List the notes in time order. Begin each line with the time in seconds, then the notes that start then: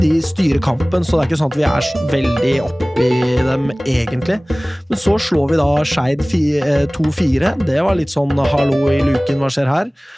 0.10 cowbell
0.23 bombo rim, djembe tone
0.38 bombo rim, cowbell, djembe slap, djembe tone
0.52 bombo rim, bombo low, djembe tone, high conga
0.66 cowbell, djembe slap
0.80 cowbell, djembe tone, low conga, djembe bass
0.94 djembe slap, djembe tone, high conga
1.08 bombo low, cowbell, high conga
1.23 djembe slap, djembe tone
1.52 bombo rim, cowbell, djembe slap
1.66 D5, bombo low, cowbell, low conga, djembe bass
1.80 E5, cowbell
1.95 D5, high conga, djembe tone
2.09 cowbell, djembe slap, djembe tone
2.23 D5, bombo low, djembe bass
2.37 B4, bombo rim, cowbell, high conga
2.52 A4, bombo rim, cowbell, low conga
2.66 djembe slap, djembe tone
2.80 A4, cowbell, djembe slap, high conga, djembe bass
2.94 B4, djembe tone
3.08 A4, djembe slap, high conga
3.22 B4, bombo rim, cowbell, djembe slap, high conga
3.37 A4, bombo low, cowbell, djembe bass, low conga
3.51 cowbell, high conga
3.65 high conga
3.80 cowbell, djembe slap, djembe tone
3.94 bombo low, djembe bass
4.07 bombo rim, cowbell, high conga
4.22 bombo rim, cowbell, low conga
4.36 djembe slap
4.50 bombo low, cowbell, high conga, djembe tone, djembe bass
4.64 djembe tone
4.78 djembe slap, high conga
4.92 bombo rim, cowbell, djembe slap, high conga
5.06 bombo low, cowbell, djembe bass, low conga
5.20 cowbell
5.34 high conga, djembe tone
5.48 cowbell, djembe slap, djembe tone
5.63 bombo low, djembe bass
5.77 bombo rim, cowbell, high conga
5.91 bombo rim, cowbell, low conga
6.05 djembe slap
6.19 bombo low, cowbell, djembe tone, high conga, djembe bass
6.33 djembe tone
6.48 djembe slap, high conga
6.61 bombo rim, cowbell, djembe slap, high conga
6.75 bombo low, cowbell, djembe bass, low conga
6.89 cowbell
7.03 djembe slap, high conga
7.18 cowbell, djembe slap, djembe tone
7.31 bombo low, djembe slap, djembe bass
7.46 bombo rim, cowbell, djembe slap, high conga
7.60 bombo rim, cowbell, djembe tone, low conga
7.74 bombo rim, djembe slap
7.88 bombo rim, bombo low, cowbell, djembe slap, high conga, djembe bass
8.02 djembe tone, high conga
8.16 bombo rim
8.30 bombo rim, cowbell, djembe slap, djembe tone, high conga
8.44 D5, bombo low, cowbell, djembe slap, djembe bass, low conga
8.57 E5, cowbell, djembe slap, high conga
8.72 D5, high conga
8.86 cowbell, djembe slap, djembe tone
8.99 D5, bombo low, djembe slap, djembe bass
9.14 B4, bombo rim, cowbell, djembe slap, high conga
9.28 A4, bombo rim, cowbell, low conga
9.42 djembe slap